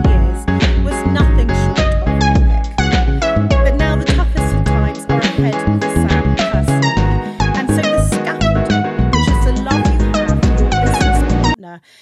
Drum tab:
HH |----------------|x-x-x-x-x-x-x-x-|x-x-x-x-x-x-x-x-|----------------|
SH |----------------|----------------|----------------|----------------|
CP |----x-------x---|----x-------x---|----x-----x-x---|----------------|
SD |----o-------o---|----o-------o---|----o-------o---|o---o---o---o---|
BD |o---o---o---o---|o---o---o---o---|----------------|----------------|

HH |x-x-x-x-x-x-x-x-|
SH |xxxxxxxxxxxxxxxx|
CP |----------------|
SD |o---o---o---o---|
BD |o---o---o---o---|